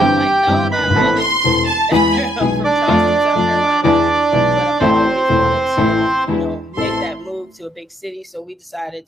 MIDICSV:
0, 0, Header, 1, 5, 480
1, 0, Start_track
1, 0, Key_signature, 0, "minor"
1, 0, Tempo, 484262
1, 951, Time_signature, 4, 2, 24, 8
1, 8798, End_track
2, 0, Start_track
2, 0, Title_t, "Violin section"
2, 0, Program_c, 0, 48
2, 1188, Note_on_c, 0, 84, 110
2, 1631, Note_off_c, 0, 84, 0
2, 1668, Note_on_c, 0, 81, 97
2, 1904, Note_off_c, 0, 81, 0
2, 1916, Note_on_c, 0, 83, 98
2, 2131, Note_off_c, 0, 83, 0
2, 2142, Note_on_c, 0, 80, 82
2, 2500, Note_off_c, 0, 80, 0
2, 6708, Note_on_c, 0, 84, 67
2, 6937, Note_off_c, 0, 84, 0
2, 8798, End_track
3, 0, Start_track
3, 0, Title_t, "Bandoneon"
3, 0, Program_c, 1, 23
3, 0, Note_on_c, 1, 67, 88
3, 0, Note_on_c, 1, 79, 115
3, 666, Note_off_c, 1, 79, 0
3, 672, Note_off_c, 1, 67, 0
3, 711, Note_on_c, 1, 83, 109
3, 722, Note_on_c, 1, 71, 89
3, 1155, Note_off_c, 1, 83, 0
3, 1162, Note_off_c, 1, 71, 0
3, 2620, Note_on_c, 1, 74, 127
3, 2628, Note_on_c, 1, 62, 102
3, 3769, Note_off_c, 1, 74, 0
3, 3773, Note_off_c, 1, 62, 0
3, 3802, Note_on_c, 1, 74, 119
3, 3826, Note_on_c, 1, 62, 88
3, 4741, Note_off_c, 1, 62, 0
3, 4758, Note_on_c, 1, 72, 101
3, 4777, Note_on_c, 1, 60, 77
3, 4797, Note_off_c, 1, 74, 0
3, 6179, Note_off_c, 1, 72, 0
3, 6188, Note_off_c, 1, 60, 0
3, 6720, Note_on_c, 1, 69, 80
3, 6943, Note_off_c, 1, 69, 0
3, 8798, End_track
4, 0, Start_track
4, 0, Title_t, "String section"
4, 0, Program_c, 2, 48
4, 0, Note_on_c, 2, 55, 76
4, 0, Note_on_c, 2, 60, 72
4, 0, Note_on_c, 2, 64, 70
4, 0, Note_on_c, 2, 67, 84
4, 191, Note_off_c, 2, 55, 0
4, 192, Note_off_c, 2, 60, 0
4, 193, Note_off_c, 2, 64, 0
4, 193, Note_off_c, 2, 67, 0
4, 472, Note_on_c, 2, 55, 61
4, 474, Note_on_c, 2, 60, 51
4, 475, Note_on_c, 2, 64, 50
4, 475, Note_on_c, 2, 67, 65
4, 673, Note_off_c, 2, 55, 0
4, 674, Note_off_c, 2, 60, 0
4, 675, Note_off_c, 2, 64, 0
4, 675, Note_off_c, 2, 67, 0
4, 946, Note_on_c, 2, 59, 82
4, 949, Note_on_c, 2, 69, 88
4, 950, Note_on_c, 2, 60, 77
4, 1149, Note_off_c, 2, 59, 0
4, 1150, Note_off_c, 2, 69, 0
4, 1151, Note_off_c, 2, 60, 0
4, 1424, Note_on_c, 2, 59, 56
4, 1427, Note_on_c, 2, 60, 50
4, 1428, Note_on_c, 2, 69, 55
4, 1625, Note_off_c, 2, 59, 0
4, 1626, Note_off_c, 2, 60, 0
4, 1627, Note_off_c, 2, 69, 0
4, 1899, Note_on_c, 2, 59, 77
4, 1899, Note_on_c, 2, 64, 76
4, 1902, Note_on_c, 2, 68, 86
4, 2100, Note_off_c, 2, 59, 0
4, 2101, Note_off_c, 2, 64, 0
4, 2102, Note_off_c, 2, 68, 0
4, 2375, Note_on_c, 2, 59, 63
4, 2378, Note_on_c, 2, 64, 56
4, 2379, Note_on_c, 2, 68, 70
4, 2578, Note_off_c, 2, 59, 0
4, 2579, Note_off_c, 2, 64, 0
4, 2580, Note_off_c, 2, 68, 0
4, 2848, Note_on_c, 2, 57, 72
4, 2849, Note_on_c, 2, 41, 78
4, 2850, Note_on_c, 2, 62, 73
4, 2850, Note_on_c, 2, 65, 92
4, 3053, Note_off_c, 2, 41, 0
4, 3053, Note_off_c, 2, 57, 0
4, 3053, Note_off_c, 2, 62, 0
4, 3054, Note_off_c, 2, 65, 0
4, 3325, Note_on_c, 2, 41, 57
4, 3325, Note_on_c, 2, 57, 50
4, 3326, Note_on_c, 2, 62, 52
4, 3328, Note_on_c, 2, 65, 62
4, 3528, Note_off_c, 2, 41, 0
4, 3528, Note_off_c, 2, 57, 0
4, 3528, Note_off_c, 2, 62, 0
4, 3529, Note_off_c, 2, 65, 0
4, 3800, Note_on_c, 2, 56, 74
4, 3802, Note_on_c, 2, 62, 70
4, 3805, Note_on_c, 2, 64, 92
4, 4006, Note_off_c, 2, 56, 0
4, 4007, Note_off_c, 2, 62, 0
4, 4008, Note_off_c, 2, 64, 0
4, 4279, Note_on_c, 2, 56, 57
4, 4279, Note_on_c, 2, 62, 52
4, 4282, Note_on_c, 2, 64, 66
4, 4486, Note_off_c, 2, 56, 0
4, 4487, Note_off_c, 2, 62, 0
4, 4488, Note_off_c, 2, 64, 0
4, 4758, Note_on_c, 2, 57, 82
4, 4761, Note_on_c, 2, 60, 72
4, 4764, Note_on_c, 2, 64, 89
4, 4967, Note_off_c, 2, 57, 0
4, 4968, Note_off_c, 2, 60, 0
4, 4970, Note_off_c, 2, 64, 0
4, 5241, Note_on_c, 2, 57, 52
4, 5244, Note_on_c, 2, 60, 50
4, 5247, Note_on_c, 2, 64, 62
4, 5447, Note_off_c, 2, 57, 0
4, 5449, Note_off_c, 2, 60, 0
4, 5450, Note_off_c, 2, 64, 0
4, 5722, Note_on_c, 2, 57, 72
4, 5725, Note_on_c, 2, 60, 66
4, 5725, Note_on_c, 2, 64, 82
4, 5933, Note_off_c, 2, 57, 0
4, 5934, Note_off_c, 2, 60, 0
4, 5934, Note_off_c, 2, 64, 0
4, 6215, Note_on_c, 2, 56, 57
4, 6218, Note_on_c, 2, 62, 53
4, 6219, Note_on_c, 2, 64, 64
4, 6428, Note_off_c, 2, 56, 0
4, 6430, Note_off_c, 2, 62, 0
4, 6430, Note_off_c, 2, 64, 0
4, 6709, Note_on_c, 2, 57, 54
4, 6709, Note_on_c, 2, 60, 48
4, 6709, Note_on_c, 2, 64, 61
4, 6915, Note_off_c, 2, 57, 0
4, 6915, Note_off_c, 2, 60, 0
4, 6915, Note_off_c, 2, 64, 0
4, 8798, End_track
5, 0, Start_track
5, 0, Title_t, "Grand piano"
5, 0, Program_c, 3, 0
5, 0, Note_on_c, 3, 31, 84
5, 0, Note_on_c, 3, 43, 83
5, 0, Note_on_c, 3, 52, 69
5, 0, Note_on_c, 3, 55, 74
5, 0, Note_on_c, 3, 60, 72
5, 1, Note_on_c, 3, 67, 81
5, 193, Note_off_c, 3, 31, 0
5, 193, Note_off_c, 3, 52, 0
5, 194, Note_off_c, 3, 43, 0
5, 195, Note_off_c, 3, 60, 0
5, 196, Note_off_c, 3, 55, 0
5, 197, Note_off_c, 3, 67, 0
5, 464, Note_on_c, 3, 43, 56
5, 467, Note_on_c, 3, 60, 43
5, 468, Note_on_c, 3, 31, 55
5, 468, Note_on_c, 3, 55, 48
5, 469, Note_on_c, 3, 52, 42
5, 474, Note_on_c, 3, 67, 57
5, 670, Note_off_c, 3, 43, 0
5, 670, Note_off_c, 3, 60, 0
5, 671, Note_off_c, 3, 31, 0
5, 671, Note_off_c, 3, 55, 0
5, 672, Note_off_c, 3, 52, 0
5, 674, Note_off_c, 3, 67, 0
5, 777, Note_on_c, 3, 30, 53
5, 834, Note_off_c, 3, 30, 0
5, 838, Note_on_c, 3, 31, 61
5, 893, Note_on_c, 3, 32, 76
5, 894, Note_off_c, 3, 31, 0
5, 945, Note_on_c, 3, 52, 70
5, 947, Note_on_c, 3, 59, 74
5, 949, Note_on_c, 3, 69, 87
5, 950, Note_on_c, 3, 60, 69
5, 951, Note_off_c, 3, 32, 0
5, 951, Note_on_c, 3, 33, 87
5, 951, Note_on_c, 3, 45, 89
5, 1148, Note_off_c, 3, 52, 0
5, 1149, Note_off_c, 3, 59, 0
5, 1150, Note_off_c, 3, 69, 0
5, 1151, Note_off_c, 3, 33, 0
5, 1151, Note_off_c, 3, 45, 0
5, 1151, Note_off_c, 3, 60, 0
5, 1426, Note_on_c, 3, 52, 50
5, 1431, Note_on_c, 3, 59, 45
5, 1432, Note_on_c, 3, 40, 63
5, 1432, Note_on_c, 3, 60, 48
5, 1433, Note_on_c, 3, 69, 58
5, 1434, Note_on_c, 3, 28, 59
5, 1626, Note_off_c, 3, 52, 0
5, 1628, Note_off_c, 3, 59, 0
5, 1629, Note_off_c, 3, 40, 0
5, 1629, Note_off_c, 3, 60, 0
5, 1630, Note_off_c, 3, 28, 0
5, 1630, Note_off_c, 3, 69, 0
5, 1898, Note_on_c, 3, 52, 90
5, 1902, Note_on_c, 3, 40, 93
5, 1902, Note_on_c, 3, 56, 75
5, 1902, Note_on_c, 3, 59, 68
5, 1904, Note_on_c, 3, 68, 84
5, 2102, Note_off_c, 3, 40, 0
5, 2102, Note_off_c, 3, 56, 0
5, 2102, Note_off_c, 3, 59, 0
5, 2103, Note_off_c, 3, 52, 0
5, 2103, Note_off_c, 3, 68, 0
5, 2377, Note_on_c, 3, 56, 44
5, 2379, Note_on_c, 3, 35, 59
5, 2379, Note_on_c, 3, 52, 50
5, 2381, Note_on_c, 3, 47, 57
5, 2383, Note_on_c, 3, 59, 45
5, 2384, Note_on_c, 3, 68, 51
5, 2579, Note_off_c, 3, 56, 0
5, 2580, Note_off_c, 3, 35, 0
5, 2580, Note_off_c, 3, 52, 0
5, 2581, Note_off_c, 3, 47, 0
5, 2582, Note_off_c, 3, 59, 0
5, 2582, Note_off_c, 3, 68, 0
5, 2852, Note_on_c, 3, 41, 91
5, 2852, Note_on_c, 3, 53, 94
5, 2852, Note_on_c, 3, 57, 75
5, 2856, Note_on_c, 3, 62, 69
5, 2857, Note_on_c, 3, 69, 87
5, 3054, Note_off_c, 3, 41, 0
5, 3054, Note_off_c, 3, 57, 0
5, 3055, Note_off_c, 3, 53, 0
5, 3057, Note_off_c, 3, 62, 0
5, 3057, Note_off_c, 3, 69, 0
5, 3321, Note_on_c, 3, 53, 62
5, 3326, Note_on_c, 3, 41, 66
5, 3326, Note_on_c, 3, 57, 45
5, 3326, Note_on_c, 3, 62, 48
5, 3328, Note_on_c, 3, 69, 54
5, 3528, Note_off_c, 3, 41, 0
5, 3528, Note_off_c, 3, 57, 0
5, 3528, Note_off_c, 3, 62, 0
5, 3529, Note_off_c, 3, 53, 0
5, 3529, Note_off_c, 3, 69, 0
5, 3804, Note_on_c, 3, 59, 72
5, 3806, Note_on_c, 3, 40, 96
5, 3806, Note_on_c, 3, 52, 90
5, 3806, Note_on_c, 3, 62, 69
5, 3809, Note_on_c, 3, 68, 88
5, 4008, Note_off_c, 3, 40, 0
5, 4008, Note_off_c, 3, 59, 0
5, 4009, Note_off_c, 3, 52, 0
5, 4009, Note_off_c, 3, 62, 0
5, 4010, Note_off_c, 3, 68, 0
5, 4286, Note_on_c, 3, 52, 50
5, 4289, Note_on_c, 3, 35, 61
5, 4289, Note_on_c, 3, 68, 53
5, 4290, Note_on_c, 3, 62, 44
5, 4291, Note_on_c, 3, 47, 56
5, 4291, Note_on_c, 3, 59, 46
5, 4490, Note_off_c, 3, 52, 0
5, 4491, Note_off_c, 3, 68, 0
5, 4492, Note_off_c, 3, 35, 0
5, 4492, Note_off_c, 3, 47, 0
5, 4492, Note_off_c, 3, 62, 0
5, 4493, Note_off_c, 3, 59, 0
5, 4765, Note_on_c, 3, 57, 70
5, 4766, Note_on_c, 3, 52, 71
5, 4767, Note_on_c, 3, 60, 68
5, 4768, Note_on_c, 3, 33, 84
5, 4769, Note_on_c, 3, 45, 96
5, 4772, Note_on_c, 3, 69, 87
5, 4970, Note_off_c, 3, 57, 0
5, 4971, Note_off_c, 3, 52, 0
5, 4971, Note_off_c, 3, 60, 0
5, 4972, Note_off_c, 3, 33, 0
5, 4972, Note_off_c, 3, 45, 0
5, 4974, Note_off_c, 3, 69, 0
5, 5244, Note_on_c, 3, 40, 59
5, 5244, Note_on_c, 3, 52, 52
5, 5244, Note_on_c, 3, 57, 50
5, 5245, Note_on_c, 3, 60, 46
5, 5247, Note_on_c, 3, 28, 60
5, 5248, Note_on_c, 3, 69, 55
5, 5449, Note_off_c, 3, 40, 0
5, 5449, Note_off_c, 3, 52, 0
5, 5449, Note_off_c, 3, 57, 0
5, 5450, Note_off_c, 3, 28, 0
5, 5450, Note_off_c, 3, 60, 0
5, 5451, Note_off_c, 3, 69, 0
5, 5719, Note_on_c, 3, 52, 77
5, 5721, Note_on_c, 3, 45, 89
5, 5723, Note_on_c, 3, 60, 73
5, 5725, Note_on_c, 3, 57, 70
5, 5725, Note_on_c, 3, 69, 86
5, 5726, Note_on_c, 3, 33, 84
5, 5931, Note_off_c, 3, 52, 0
5, 5932, Note_off_c, 3, 45, 0
5, 5933, Note_off_c, 3, 60, 0
5, 5934, Note_off_c, 3, 57, 0
5, 5934, Note_off_c, 3, 69, 0
5, 5935, Note_off_c, 3, 33, 0
5, 6224, Note_on_c, 3, 52, 57
5, 6224, Note_on_c, 3, 59, 42
5, 6227, Note_on_c, 3, 40, 57
5, 6229, Note_on_c, 3, 62, 41
5, 6232, Note_on_c, 3, 68, 52
5, 6432, Note_off_c, 3, 59, 0
5, 6433, Note_off_c, 3, 52, 0
5, 6434, Note_off_c, 3, 40, 0
5, 6435, Note_off_c, 3, 62, 0
5, 6436, Note_off_c, 3, 68, 0
5, 6712, Note_on_c, 3, 69, 57
5, 6714, Note_on_c, 3, 33, 53
5, 6714, Note_on_c, 3, 60, 49
5, 6715, Note_on_c, 3, 64, 48
5, 6916, Note_off_c, 3, 69, 0
5, 6917, Note_off_c, 3, 33, 0
5, 6917, Note_off_c, 3, 60, 0
5, 6918, Note_off_c, 3, 64, 0
5, 8798, End_track
0, 0, End_of_file